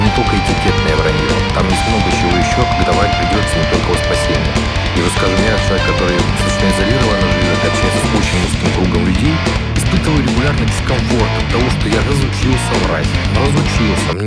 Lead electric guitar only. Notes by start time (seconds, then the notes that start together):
0.08 G5
0.70 A#4
1.73 G5
2.33 F5
3.14 F5
3.35 D5
3.96 D5
5.18 D5
5.59 D5
5.80 C5
6.41 D5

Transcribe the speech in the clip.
не только этикетное вранье. Там есть много чего еще, когда врать придется не только во спасении. И вот, скажем, я, человек, который достаточно изолированно живет и общается с очень узким кругом людей, испытываю регулярно дискомфорт от того, что я разучился врать. Разучился, мне